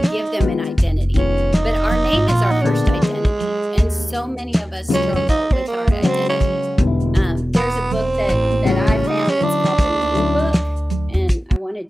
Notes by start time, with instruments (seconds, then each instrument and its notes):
0.03 snare, closed hi-hat, shaker
0.07 tenor saxophone D#4
0.26 shaker
0.39 upright piano D#3 G#3 B3 F4, kick, closed hi-hat, low conga, shaker
0.64 shaker
0.78 upright bass F1, kick, closed hi-hat, shaker
1.01 high conga, shaker
1.14 upright piano D#3 G#3 B3 F4, tenor saxophone C#4, kick, closed hi-hat, shaker
1.38 shaker
1.53 tenor saxophone D#4, snare, closed hi-hat, shaker
1.76 shaker
1.89 open hi-hat, low conga, shaker
2.13 upright bass G#1, shaker
2.28 upright bass A#1, tenor saxophone F4, closed hi-hat, shaker
2.51 tenor saxophone D#4, high conga, shaker
2.61 upright piano D3 A#3, tenor saxophone C#4
2.65 upright piano B3 G#4, tenor saxophone D4, closed hi-hat, shaker
2.87 upright bass D2, kick, high conga, shaker
3.02 tenor saxophone G#3, snare, closed hi-hat, shaker
3.25 kick, shaker
3.40 closed hi-hat, low conga, shaker
3.63 shaker
3.78 upright bass D#2, kick, closed hi-hat, shaker
4.00 high conga, shaker
4.14 closed hi-hat, shaker
4.38 shaker
4.53 snare, closed hi-hat, shaker
4.76 shaker
4.88 upright piano C#3 F#3 G#3 F4, closed hi-hat, low conga, shaker
4.93 tenor saxophone C#4
5.13 upright bass F2, tenor saxophone C#4, shaker
5.28 tenor saxophone D#4, kick, closed hi-hat, shaker
5.50 tenor saxophone C4, kick, high conga, shaker
5.66 tenor saxophone A#3, closed hi-hat, shaker
5.88 upright bass F2, tenor saxophone G#3, kick, high conga, shaker
6.02 upright piano C#3 F#3 G#3 F#4, tenor saxophone C#4, snare, closed hi-hat, shaker
6.06 tenor saxophone C4
6.25 tenor saxophone C#4, shaker
6.40 kick, closed hi-hat, low conga, shaker
6.63 shaker
6.78 upright bass E1, upright piano D3 G3 B3 D#4, kick, closed hi-hat, shaker
6.87 upright piano E4
7.00 high conga, shaker
7.15 kick, closed hi-hat, shaker
7.37 shaker
7.54 tenor saxophone B3, snare, closed hi-hat, shaker
7.76 shaker
7.90 tenor saxophone C4, open hi-hat, low conga, shaker
8.14 shaker
8.29 upright bass A1, closed hi-hat, shaker
8.51 high conga, shaker
8.64 upright piano C#3 G3 A3 F4, closed hi-hat, shaker
8.69 tenor saxophone C#4
8.87 upright bass A1, kick, closed hi-hat, high conga, shaker
9.04 tenor saxophone D#4, shaker
9.25 tenor saxophone C#4, snare, shaker
9.41 upright piano D3 F#3 C#4 E4, tenor saxophone D4, low conga, shaker
9.64 snare, shaker
9.78 upright bass D2, kick, closed hi-hat, shaker
10.01 high conga, shaker
10.15 upright piano D3 F#3 C#4 E4, closed hi-hat, shaker
10.39 shaker
10.53 snare, closed hi-hat, shaker
10.76 shaker
10.90 closed hi-hat, low conga, shaker
11.14 upright bass E2, shaker
11.28 kick, closed hi-hat, shaker
11.51 kick, high conga, shaker